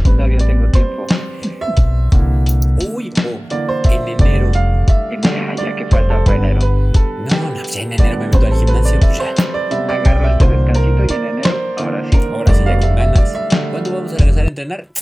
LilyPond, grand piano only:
<<
  \new Staff \with { instrumentName = "Grand piano" } { \time 6/8 \key a \minor \tempo 4. = 58 r8 d''8 c''4~ c''16 e''8.~ | e''8. r4 r16 d''16 c''16 e''8 | d''8 f''8 e''4 d''8 c''16 a'16 | b'8 b'8 a'8 g'8 r8 d''8 |
c''16 a'16 b'16 d''16 e''16 c''8 d''16 e''16 d''16 g''16 e''16 | c''8 bes'8 d''8 c''4 bes'8 | d''16 f''16 e''16 e''16 d''16 e''4. r16 | }
  \new Staff \with { instrumentName = "Grand piano" } { \clef bass \time 6/8 \key a \minor <g c' b'>2. | <d e bes>2 <d e bes>8 r8 | <d g a>4. <d g a>8 r4 | <d g b>2~ <d g b>8 <d g b>8 |
<g c' b'>2 <c g b>8 r8 | <d e bes>4. r8 <d e bes>8 r8 | <d g a>8 r4 <d g a>8 r4 | }
>>